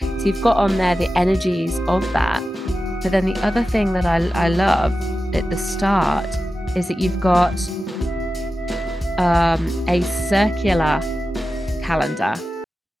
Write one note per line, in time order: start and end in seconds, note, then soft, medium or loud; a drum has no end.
0.00 1.32 E1 loud
0.00 1.67 C4 loud
0.00 1.67 E4 medium
0.00 0.03 G4 loud
0.00 1.65 G4 loud
0.00 0.63 G5 loud
0.00 12.64 D#6 medium
0.00 kick loud
0.00 closed hi-hat medium
0.00 tambourine soft
0.19 closed hi-hat soft
0.19 tambourine soft
0.35 closed hi-hat medium
0.35 tambourine medium
0.52 tambourine soft
0.68 1.15 E5 medium
0.68 snare loud
0.68 open hi-hat medium
0.68 tambourine medium
0.86 tambourine soft
1.01 kick medium
1.01 closed hi-hat medium
1.01 tambourine loud
1.19 1.64 D#5 medium
1.19 tambourine soft
1.34 kick medium
1.34 closed hi-hat medium
1.34 tambourine soft
1.52 tambourine soft
1.67 2.32 A1 medium
1.67 2.30 C4 medium
1.67 2.30 E4 medium
1.67 2.31 G4 loud
1.67 closed hi-hat medium
1.67 tambourine medium
1.71 2.57 C5 medium
1.85 tambourine soft
2.01 snare loud
2.01 closed hi-hat medium
2.01 tambourine medium
2.19 kick medium
2.19 tambourine soft
2.33 2.63 C4 medium
2.33 2.64 E4 medium
2.33 2.64 G4 medium
2.33 closed hi-hat medium
2.33 tambourine medium
2.54 snare medium
2.54 tambourine soft
2.65 3.98 E1 loud
2.65 4.29 G3 medium
2.65 4.30 E4 medium
2.65 4.31 F#4 loud
2.65 kick loud
2.65 closed hi-hat medium
2.65 tambourine medium
2.71 3.15 F#5 loud
2.86 tambourine soft
3.01 closed hi-hat medium
3.01 tambourine medium
3.20 3.64 F#5 loud
3.20 tambourine soft
3.35 snare loud
3.35 closed hi-hat medium
3.35 tambourine soft
3.52 snare soft
3.52 tambourine soft
3.68 4.15 F#5 loud
3.68 kick loud
3.68 closed hi-hat medium
3.68 tambourine medium
3.85 closed hi-hat soft
3.85 tambourine soft
4.01 4.17 G1 loud
4.01 kick loud
4.01 closed hi-hat medium
4.01 tambourine soft
4.19 5.32 B1 medium
4.19 snare medium
4.19 tambourine soft
4.34 4.97 G3 loud
4.34 4.97 E4 medium
4.34 4.98 F#4 loud
4.34 closed hi-hat medium
4.34 tambourine medium
4.53 snare soft
4.53 tambourine soft
4.67 5.29 F#5 medium
4.67 snare loud
4.67 closed hi-hat medium
4.67 tambourine medium
4.85 kick medium
4.85 tambourine soft
5.00 5.30 G3 medium
5.00 5.30 E4 medium
5.00 5.31 F#4 medium
5.00 closed hi-hat medium
5.00 tambourine medium
5.18 tambourine soft
5.33 6.65 E1 medium
5.33 6.96 G3 medium
5.33 6.97 E4 medium
5.33 6.98 F#4 medium
5.33 5.95 F#5 medium
5.33 kick loud
5.33 closed hi-hat medium
5.33 tambourine soft
5.53 closed hi-hat soft
5.53 tambourine soft
5.68 closed hi-hat medium
5.68 tambourine medium
5.86 tambourine soft
6.01 6.48 E5 medium
6.01 snare loud
6.01 open hi-hat medium
6.01 tambourine soft
6.18 tambourine soft
6.34 kick medium
6.34 closed hi-hat medium
6.34 tambourine medium
6.52 6.97 F#5 medium
6.52 tambourine soft
6.67 kick loud
6.67 closed hi-hat medium
6.67 tambourine soft
6.86 tambourine soft
7.00 7.65 A1 medium
7.00 7.64 F#3 loud
7.00 7.64 G3 medium
7.00 7.64 E4 medium
7.00 7.89 G5 medium
7.00 closed hi-hat medium
7.00 tambourine medium
7.19 tambourine soft
7.34 snare loud
7.34 closed hi-hat medium
7.34 tambourine soft
7.53 kick medium
7.53 tambourine soft
7.67 7.97 G3 medium
7.67 7.97 E4 medium
7.67 7.98 F#4 medium
7.67 closed hi-hat medium
7.67 tambourine medium
7.85 snare medium
7.85 tambourine soft
7.99 9.32 E1 medium
7.99 9.63 C4 medium
7.99 9.64 E4 medium
7.99 9.65 G4 loud
7.99 8.48 E5 medium
7.99 kick loud
7.99 closed hi-hat medium
7.99 tambourine soft
8.20 tambourine soft
8.35 closed hi-hat medium
8.35 tambourine medium
8.52 8.97 E5 loud
8.52 tambourine soft
8.68 snare loud
8.68 closed hi-hat medium
8.68 tambourine soft
8.87 snare soft
8.87 tambourine soft
9.01 9.47 E5 loud
9.01 kick medium
9.01 closed hi-hat medium
9.01 tambourine medium
9.19 closed hi-hat soft
9.19 tambourine soft
9.34 9.50 G1 loud
9.34 kick loud
9.34 closed hi-hat medium
9.34 tambourine soft
9.53 10.65 B1 medium
9.53 snare medium
9.53 tambourine soft
9.67 10.30 C4 loud
9.67 10.31 E4 medium
9.67 10.31 G4 loud
9.67 closed hi-hat medium
9.67 tambourine medium
9.86 snare medium
9.86 tambourine soft
10.01 10.62 E5 loud
10.01 snare loud
10.01 closed hi-hat medium
10.01 tambourine soft
10.20 kick medium
10.20 tambourine soft
10.34 10.64 C4 medium
10.34 10.64 E4 medium
10.34 10.65 G4 medium
10.34 closed hi-hat medium
10.34 tambourine medium
10.53 tambourine soft
10.67 11.98 E1 loud
10.67 12.30 C4 medium
10.67 12.31 E4 medium
10.67 12.32 G4 loud
10.67 11.29 E5 medium
10.67 kick loud
10.67 closed hi-hat medium
10.67 tambourine soft
10.86 closed hi-hat soft
10.86 tambourine soft
11.01 closed hi-hat medium
11.01 tambourine medium
11.20 tambourine soft
11.34 11.81 D#5 medium
11.34 snare loud
11.34 open hi-hat medium
11.34 tambourine soft
11.54 tambourine soft
11.68 kick medium
11.68 closed hi-hat medium
11.68 tambourine medium
11.86 12.30 B4 medium
11.86 tambourine soft
12.02 closed hi-hat medium
12.02 tambourine soft
12.20 tambourine soft
12.35 12.64 A4 medium
12.35 closed hi-hat medium
12.35 tambourine medium
12.53 tambourine soft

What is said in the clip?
So you've got on there the energies of that. But then the other thing that I I love at the start is that you've got um, a circular calendar.